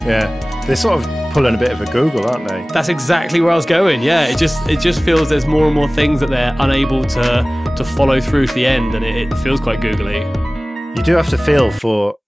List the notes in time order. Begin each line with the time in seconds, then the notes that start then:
Already playing: D#3 A#3 F#4 D#5 G#5 D#6
0.00 F#1 D#4, closed hi-hat
0.21 C#5 D#5 C#6, closed hi-hat
0.42 D#1 D#4 F#5, closed hi-hat
0.52 B5 B6, closed hi-hat
0.62 A#3, closed hi-hat
0.73 D#2
0.83 A#5 A#6, closed hi-hat
1.03 D#3 G#3 D#5 D#6, closed hi-hat
1.24 A#5 A#6
1.35 closed hi-hat
1.45 A#3 D#5 F#5 D#6
1.66 D#4, closed hi-hat
1.86 C#5 D#5 C#6, closed hi-hat
2.07 D#4
2.17 B5 B6, closed hi-hat
2.23 closed hi-hat
2.28 A#3, closed hi-hat
2.33 closed hi-hat
2.48 A#5 A#6, closed hi-hat
2.69 D#3 D#5 D#6, closed hi-hat
2.90 G#5 A#5 A#6
3.11 A#3 D#5 D#6
3.31 D#4, closed hi-hat
3.52 C#5 D#5 C#6, reverse cymbal
3.73 D#4
3.82 B5 B6
3.93 A#3
4.13 F#5 A#5 A#6
4.34 D#1 D#3 D#5 D#6, kick, crash
4.56 A#5 A#6
4.66 D#1, kick
4.76 A#3 D#5 D#6
4.97 A#1 D#4, kick
5.17 C#5 D#5 C#6, clap
5.38 D#1 D#4
5.48 B5 B6
5.59 D#1 A#3
5.80 A#5 A#6
6.00 D#1 D#3 D#5 D#6, kick
6.22 A#5 A#6
6.42 A#3 D#5 D#6
6.62 F#1 D#4, kick
6.83 C#5 D#5 C#6
7.04 D#1 D#4, kick
7.15 B5 B6
7.24 A#3, clap
7.35 D#2, kick
7.45 A#5 A#6
7.65 D#1 D#3 D#5 D#6, kick
7.86 D#2 A#5 A#6
7.97 D#1, kick
8.07 A#3 D#5 D#6
8.28 D#1 D#4, kick
8.48 C#5 D#5 C#6, clap
8.69 D#1 D#4
8.79 B5 B6
8.90 D#1 A#3
9.10 A#5 A#6
9.31 D#1 D#3 D#5 D#6, kick
9.52 A#5 A#6
9.73 A#3 D#5 D#6
9.93 D#1 D#4, kick
10.14 F#2 C#5 D#5 C#6
10.35 C#1 D#4, kick
10.44 B5 B6
10.55 A#3
10.75 A#5 A#6
10.97 C#2 E3 E5 E6, kick, closed hi-hat
11.17 B5 B6
11.28 C#2, kick, closed hi-hat
11.38 B3 D#5 D#6
11.59 G#2 C#4, kick, closed hi-hat